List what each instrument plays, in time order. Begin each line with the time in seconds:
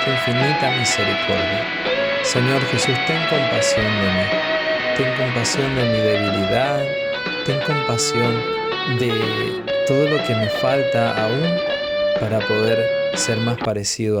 Already playing: distorted electric guitar E3 G#3 B3 E4, lead electric guitar E5
0.14 picked electric bass E1, distorted electric guitar G#3 B3 E4
0.39 picked electric bass E1, distorted electric guitar E3 G#3 B3 E4, lead electric guitar G#5, snare, crash
0.64 picked electric bass E1, lead electric guitar F#5, kick
0.88 picked electric bass E1, distorted electric guitar E3 G#3 B3 E4, lead electric guitar E5, kick, crash
1.13 picked electric bass E1, distorted electric guitar G#3 B3 E4, kick
1.36 picked electric bass E1, distorted electric guitar E3 G#3 B3 E4, snare, crash
1.60 picked electric bass G#1, distorted electric guitar G#3 B3 E4
1.85 picked electric bass A1, distorted electric guitar A2 E3 A3 C#4 E4, lead electric guitar C#5, kick, crash
2.11 picked electric bass A1, distorted electric guitar A3 C#4 E4
2.33 picked electric bass A1, distorted electric guitar E3 A3 C#4 E4, lead electric guitar B4, snare, crash
2.60 picked electric bass A1, kick
2.82 picked electric bass A1, distorted electric guitar A2 E3 A3 C#4 E4, lead electric guitar F#5, kick, crash
3.07 distorted electric guitar A3 C#4 E4, kick
3.15 lead electric guitar E5
3.32 picked electric bass A1, distorted electric guitar E3 A3 C#4 E4, snare, crash
3.56 picked electric bass C#2, distorted electric guitar A3 C#4 E4, lead electric guitar C#5
3.78 distorted electric guitar B2 D#3 F#3, lead electric guitar D#5
3.82 picked electric bass B1, distorted electric guitar B3 D#4, kick, crash
4.05 picked electric bass B1, distorted electric guitar F#3 B3 D#4
4.30 picked electric bass B1, distorted electric guitar D#3 F#3 B3 D#4, snare, crash
4.55 picked electric bass B1, kick
4.78 picked electric bass B1, distorted electric guitar B2 D#3 F#3 B3 D#4, kick, crash
5.03 picked electric bass B1, distorted electric guitar F#3 B3 D#4, kick
5.27 picked electric bass B1, distorted electric guitar D#3 F#3 B3 D#4, kick
5.42 snare
5.53 picked electric bass D#2, distorted electric guitar F#3 B3 D#4, snare
5.65 kick
5.77 picked electric bass E1, lead electric guitar D5, kick, crash
5.91 snare
6.15 lead electric guitar E5
6.27 picked electric bass E1, snare, open hi-hat
6.51 picked electric bass E1, kick
6.65 lead electric guitar D5
6.76 picked electric bass E1, lead electric guitar C#5, kick, open hi-hat
7.01 picked electric bass D2
7.14 lead electric guitar B4
7.25 picked electric bass B1, snare, open hi-hat
7.49 picked electric bass D2, lead electric guitar D5, kick
7.61 lead electric guitar B4
7.70 picked electric bass D2, lead electric guitar A4, open hi-hat
7.99 picked electric bass D3
8.23 picked electric bass D3, snare, open hi-hat
8.48 picked electric bass D2, kick
8.72 picked electric bass D2, lead electric guitar F#4, kick, open hi-hat
8.96 picked electric bass A2
9.10 lead electric guitar G#4
9.22 picked electric bass D2, lead electric guitar F#4, snare, open hi-hat
9.46 picked electric bass A2, kick
9.68 picked electric bass A1, lead electric guitar C#5, kick, open hi-hat
10.07 lead electric guitar E5
10.18 picked electric bass A1, snare, open hi-hat
10.43 picked electric bass A1, kick
10.56 lead electric guitar D5
10.68 picked electric bass A1, lead electric guitar C#5, kick, open hi-hat
10.93 picked electric bass F#1
11.06 lead electric guitar B4
11.16 picked electric bass F#1, snare, open hi-hat
11.41 picked electric bass G1, lead electric guitar D5, kick
11.55 snare
11.65 picked electric bass G1, open hi-hat
11.70 lead electric guitar D5
11.91 picked electric bass G2
12.14 picked electric bass G2, snare, open hi-hat
12.39 picked electric bass G1, lead electric guitar B4, kick
12.64 picked electric bass G1, lead electric guitar C#5, kick, open hi-hat
12.89 picked electric bass D2
13.12 picked electric bass G1, lead electric guitar B4, snare, open hi-hat
13.37 picked electric bass D2, kick
13.61 picked electric bass E1, clean electric guitar E2, kick, open hi-hat